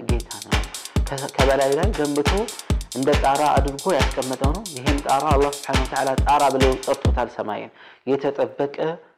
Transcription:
0.09 kick loud
0.09 closed hi-hat medium
0.20 closed hi-hat medium
0.31 open hi-hat loud
0.42 closed hi-hat medium
0.53 kick loud
0.53 clap loud
0.53 closed hi-hat medium
0.64 closed hi-hat medium
0.74 open hi-hat loud
0.85 closed hi-hat medium
0.96 kick loud
0.96 closed hi-hat medium
1.07 closed hi-hat medium
1.18 open hi-hat loud
1.29 closed hi-hat medium
1.40 kick loud
1.40 clap loud
1.40 closed hi-hat medium
1.50 closed hi-hat medium
1.61 open hi-hat loud
1.72 closed hi-hat medium
1.83 kick loud
1.83 closed hi-hat medium
1.94 clap soft
1.94 open hi-hat medium
2.05 open hi-hat loud
2.16 closed hi-hat medium
2.27 kick loud
2.27 clap loud
2.27 closed hi-hat medium
2.37 closed hi-hat medium
2.48 open hi-hat loud
2.59 closed hi-hat medium
2.70 kick loud
2.70 closed hi-hat medium
2.81 closed hi-hat medium
2.92 open hi-hat loud
3.03 closed hi-hat medium
3.14 kick loud
3.14 clap loud
3.14 closed hi-hat medium
3.24 closed hi-hat medium
3.35 open hi-hat loud
3.46 closed hi-hat medium
3.57 kick loud
3.57 closed hi-hat medium
3.68 closed hi-hat medium
3.79 open hi-hat loud
3.90 closed hi-hat medium
4.00 kick loud
4.00 clap loud
4.00 closed hi-hat medium
4.11 closed hi-hat medium
4.22 open hi-hat loud
4.33 closed hi-hat medium
4.44 kick loud
4.44 closed hi-hat medium
4.55 closed hi-hat medium
4.66 open hi-hat loud
4.77 closed hi-hat medium
4.87 kick loud
4.87 clap loud
4.87 closed hi-hat medium
4.98 closed hi-hat medium
5.09 open hi-hat loud
5.20 closed hi-hat medium
5.31 kick loud
5.31 closed hi-hat medium
5.42 clap soft
5.42 open hi-hat medium
5.53 open hi-hat loud
5.64 closed hi-hat medium
5.74 kick loud
5.74 clap loud
5.74 closed hi-hat medium
5.85 closed hi-hat medium
5.96 open hi-hat loud
6.07 closed hi-hat medium
6.18 kick loud
6.18 closed hi-hat medium
6.29 closed hi-hat medium
6.40 open hi-hat loud
6.50 closed hi-hat medium
6.61 kick loud
6.61 clap loud
6.61 closed hi-hat medium
6.72 closed hi-hat medium
6.83 open hi-hat loud
6.94 closed hi-hat medium
7.05 kick loud

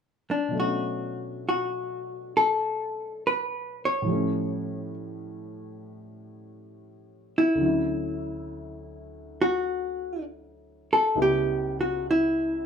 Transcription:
0.31 0.57 D4 medium
0.48 4.04 B2 soft
0.48 4.06 F#3 soft
0.53 4.07 A3 soft
0.53 4.08 C#4 soft
0.59 4.10 D4 soft
0.59 1.47 F#4 medium
1.49 2.36 F#4 medium
2.37 3.24 A4 medium
3.27 3.85 B4 medium
3.85 4.94 C#5 medium
4.02 7.57 A2 soft
4.02 7.58 F3 soft
4.08 7.60 G3 soft
4.08 7.61 A3 soft
4.13 7.62 C#4 medium
7.38 9.41 E4 medium
7.55 11.11 D2 soft
7.55 11.12 D3 soft
7.60 11.13 F#3 soft
7.60 11.15 C#4 soft
7.65 11.15 E4 soft
9.42 10.23 F#4 medium
10.93 11.17 A4 medium
11.15 12.65 C#2 medium
11.15 12.65 C#3 soft
11.15 12.65 G3 soft
11.15 12.65 B3 soft
11.15 12.65 E4 medium
11.22 11.80 G4 medium
11.81 12.06 F#4 medium
12.11 12.65 E4 medium

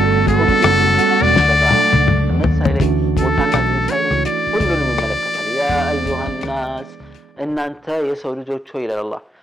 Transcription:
0.00 0.45 G1 medium
0.00 1.34 C#3 medium
0.00 0.44 G3 medium
0.00 1.32 A3 medium
0.00 0.44 B3 medium
0.00 1.34 B3 medium
0.00 0.44 C#4 medium
0.00 0.45 F#4 medium
0.00 2.77 F#4 medium
0.00 0.24 A4 medium
0.00 0.45 A4 loud
0.12 muted conga soft
0.27 1.24 A4 medium
0.27 kick medium
0.27 closed hi-hat medium
0.27 high conga medium
0.48 0.97 G3 medium
0.48 0.97 B3 medium
0.48 0.97 C#4 medium
0.48 0.97 F#4 medium
0.48 0.98 A4 medium
0.48 muted fingered electric bass stroke soft
0.48 kick medium
0.48 closed hi-hat soft
0.62 0.97 F#1 medium
0.62 cross-stick loud
0.62 closed hi-hat medium
0.62 muted conga soft
0.83 muted conga soft
0.83 high conga medium
0.99 1.36 G3 medium
0.99 1.36 B3 medium
0.99 1.36 C#4 medium
0.99 1.36 F#4 medium
0.99 1.36 A4 medium
0.99 closed hi-hat medium
1.21 1.35 E1 medium
1.21 2.45 D5 medium
1.21 high conga medium
1.35 1.69 D2 medium
1.35 2.79 A3 medium
1.35 2.78 D4 medium
1.35 snare soft
1.35 muted conga soft
1.35 low conga medium
1.71 2.74 F#3 medium
1.71 2.74 A3 medium
1.71 2.74 D4 medium
1.71 2.75 A4 medium
1.71 muted fingered electric bass stroke soft
1.71 high tom medium
1.71 high conga medium
1.93 2.26 C#2 medium
1.93 high tom medium
2.07 mid tom medium
2.07 muted conga soft
2.07 high conga medium
2.30 2.43 E2 medium
2.44 2.77 D#2 medium
2.44 floor tom medium
2.65 floor tom medium
2.65 low conga medium
2.80 3.34 D2 medium
2.80 3.33 E3 loud
2.80 3.33 A3 medium
2.80 3.33 C#4 medium
2.80 3.34 D4 loud
2.80 3.34 F#4 loud
2.80 kick loud
2.80 closed hi-hat medium
3.17 3.92 A4 medium
3.17 kick medium
3.17 closed hi-hat medium
3.38 4.04 E3 medium
3.38 4.04 A3 medium
3.38 4.04 C#4 medium
3.38 4.04 D4 medium
3.38 4.05 A4 medium
3.38 kick medium
3.52 3.86 B1 medium
3.52 cross-stick medium
3.52 closed hi-hat medium
3.88 4.26 C#5 medium
3.88 closed hi-hat medium
4.10 4.24 C#2 medium
4.10 5.42 E3 medium
4.10 5.42 A3 medium
4.10 5.43 D4 medium
4.10 5.43 E4 medium
4.10 5.43 F#4 medium
4.10 cross-stick soft
4.25 7.83 D5 loud
4.25 closed hi-hat medium
4.47 muted fingered electric bass stroke soft
4.60 5.14 C#2 medium
4.60 kick medium
4.60 closed hi-hat medium
4.98 cross-stick medium
4.98 closed hi-hat medium
5.34 cross-stick soft
5.34 closed hi-hat soft
5.69 6.23 E2 medium
5.69 6.72 E3 loud
5.69 6.72 G#3 medium
5.69 6.72 B3 medium
5.69 6.72 D4 medium
5.69 6.72 G#4 loud
5.69 kick loud
5.69 closed hi-hat medium
6.06 kick medium
6.06 closed hi-hat medium
6.27 muted fingered electric bass stroke soft
6.27 kick medium
6.41 6.75 D2 medium
6.41 cross-stick medium
6.41 closed hi-hat medium
6.78 7.46 E3 medium
6.78 7.46 G#3 medium
6.78 7.46 B3 medium
6.78 7.47 D4 medium
6.78 7.47 G#4 medium
6.78 closed hi-hat medium
7.00 7.13 C#2 medium
7.14 closed hi-hat medium
7.37 muted fingered electric bass stroke soft
7.49 7.88 B1 medium
7.49 7.86 E3 medium
7.49 7.86 G#3 medium
7.49 7.86 B3 medium
7.49 7.85 D4 medium
7.49 7.87 F#4 medium
7.49 7.70 B5 medium
7.49 kick medium
7.49 closed hi-hat medium
7.71 7.85 G#5 medium
7.85 8.06 A#1 medium
7.85 8.53 F3 medium
7.85 8.54 A#3 medium
7.85 8.54 C4 medium
7.85 8.54 D4 medium
7.85 8.54 G#4 medium
7.85 8.20 F5 medium
7.85 cross-stick medium
7.85 closed hi-hat medium
8.09 8.22 D2 medium
8.22 8.57 B1 medium
8.22 8.56 F5 medium
8.22 cross-stick soft
8.22 closed hi-hat medium
8.44 cross-stick soft

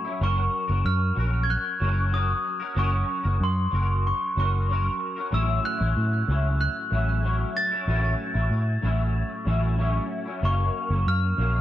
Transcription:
0.05 0.20 F#3 soft
0.05 0.21 C#4 medium
0.05 0.21 E4 medium
0.21 0.47 F#1 loud
0.21 0.69 F#3 medium
0.21 0.70 C#4 medium
0.21 0.68 F#4 medium
0.21 0.67 A#4 medium
0.21 0.88 C#6 loud
0.68 0.82 F#1 loud
0.68 1.17 F#4 medium
0.68 1.17 A#4 medium
0.72 1.15 C#4 medium
0.85 1.11 F#2 loud
0.85 1.39 F6 medium
1.15 1.56 A#1 medium
1.15 1.79 F#3 medium
1.15 1.81 C#4 medium
1.15 1.82 F#4 medium
1.20 1.82 A#4 medium
1.43 1.50 G#6 medium
1.50 2.10 F#6 loud
1.80 2.33 F#1 loud
1.80 2.11 F#3 medium
1.80 2.12 C#4 medium
1.80 2.13 F#4 medium
1.80 2.14 A#4 medium
2.12 2.60 F#3 medium
2.12 2.61 C#4 medium
2.12 2.60 F#4 medium
2.12 2.58 A#4 medium
2.12 2.79 D#6 medium
2.60 2.75 C#4 soft
2.60 2.76 F#4 soft
2.60 2.76 A#4 medium
2.75 3.02 F#1 loud
2.75 3.24 F#3 medium
2.75 3.25 C#4 loud
2.75 3.24 F#4 medium
2.75 3.22 A#4 medium
2.75 3.44 C#6 medium
3.23 3.38 F#1 loud
3.23 3.72 C#4 soft
3.23 3.73 F#4 medium
3.23 3.72 A#4 medium
3.40 3.66 F#2 loud
3.40 4.02 C6 medium
3.71 4.11 F#1 loud
3.71 4.36 F#3 medium
3.71 4.37 C#4 medium
3.71 4.38 F#4 medium
3.71 4.38 A#4 medium
4.07 4.38 C#6 medium
4.36 4.88 F#1 loud
4.36 4.67 F#3 medium
4.36 4.69 C#4 medium
4.36 4.70 F#4 medium
4.36 4.70 A#4 medium
4.36 4.98 C#6 medium
4.68 5.16 F#3 medium
4.68 5.17 C#4 medium
4.68 5.16 F#4 medium
4.73 5.15 A#4 medium
5.16 5.33 C#4 soft
5.16 5.33 F#4 medium
5.16 5.32 A#4 medium
5.31 5.58 A1 loud
5.31 5.80 A2 medium
5.31 5.80 F#3 medium
5.31 5.81 C#4 medium
5.31 5.78 E4 medium
5.31 5.48 E6 medium
5.65 6.59 F#6 medium
5.79 5.93 A1 loud
5.79 6.29 C#4 medium
5.79 6.28 E4 medium
5.83 6.28 F#3 soft
5.97 6.22 A2 loud
6.27 6.67 C#2 medium
6.27 6.89 A2 medium
6.27 6.92 F#3 medium
6.27 6.93 C#4 medium
6.27 6.93 E4 medium
6.61 7.59 F#6 medium
6.91 7.43 A1 medium
6.91 7.21 A2 medium
6.91 7.23 F#3 medium
6.91 7.25 C#4 medium
6.91 7.25 E4 medium
7.23 7.71 A2 medium
7.23 7.72 F#3 medium
7.23 7.72 C#4 medium
7.27 7.70 E4 medium
7.57 9.44 A6 loud
7.71 7.87 F#3 soft
7.71 7.88 C#4 medium
7.71 7.88 E4 medium
7.88 8.13 A1 loud
7.88 8.36 A2 medium
7.88 8.36 F#3 medium
7.88 8.35 C#4 medium
7.88 8.33 E4 medium
8.34 8.48 A1 loud
8.34 8.82 F#3 soft
8.34 8.83 C#4 medium
8.34 8.83 E4 medium
8.51 8.77 A2 medium
8.81 9.22 A1 medium
8.81 9.44 A2 medium
8.81 9.46 F#3 medium
8.81 9.47 C#4 medium
8.81 9.48 E4 medium
9.45 9.98 A1 loud
9.45 9.76 A2 medium
9.45 9.77 F#3 medium
9.45 9.79 C#4 medium
9.45 9.80 E4 medium
9.77 10.26 A2 medium
9.77 10.27 F#3 medium
9.77 10.26 C#4 medium
9.81 10.24 E4 medium
10.26 10.42 F#3 medium
10.26 10.43 C#4 medium
10.26 10.42 E4 soft
10.42 10.68 F#1 loud
10.42 10.91 F#2 medium
10.42 10.91 F#3 medium
10.42 10.91 A#3 medium
10.42 10.89 C#4 medium
10.42 11.10 C#6 medium
10.90 11.03 F#1 loud
10.90 11.38 F#3 soft
10.90 11.40 A#3 medium
10.90 11.38 C#4 medium
11.07 11.32 F#2 medium
11.07 11.61 F6 loud
11.37 11.61 A#1 medium
11.37 11.61 F#2 medium
11.37 11.61 F#3 medium
11.37 11.61 A#3 medium
11.41 11.61 C#4 medium

